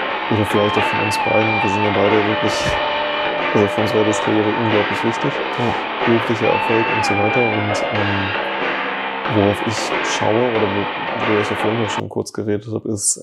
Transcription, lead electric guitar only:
0.55 0.76 C6 loud
0.76 1.26 A5 loud
1.26 1.40 G5 loud
1.43 1.62 G5 medium
1.63 1.84 A5 loud
1.84 2.04 F5 medium
2.05 2.28 F5 medium
2.28 4.21 D5 loud
6.44 7.06 A5 loud
7.06 7.28 G5 loud
7.30 7.51 G5 medium
7.53 7.94 F5 loud

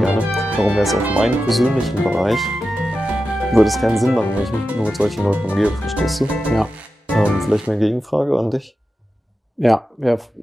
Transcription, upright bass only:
0.04 0.49 G1 loud
0.52 1.26 C2 loud
1.32 1.77 A1 medium
1.81 2.55 D2 medium
2.61 3.05 G1 medium
3.08 3.83 C2 loud
3.89 4.33 A1 medium
4.36 5.11 D2 loud
5.17 5.62 G1 loud
5.66 5.95 C2 loud
5.97 6.09 C2 loud
6.29 6.41 C2 loud
6.45 6.57 C2 medium
7.09 7.21 A1 loud
7.25 7.41 D2 loud

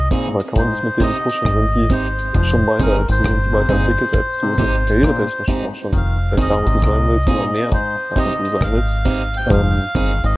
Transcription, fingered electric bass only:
1.46 2.31 G#1 medium
2.35 2.62 F1 loud
2.80 3.06 G1 medium
3.09 3.24 G#1 medium
3.25 3.66 G1 medium
3.69 3.96 G1 medium
4.59 5.00 G#1 medium
5.93 6.62 F1 loud
6.67 6.81 G#1 medium
6.83 7.24 C2 loud
8.61 9.46 G#1 loud
9.51 9.77 F1 loud
9.95 10.22 G1 medium
10.24 10.36 G#1 medium

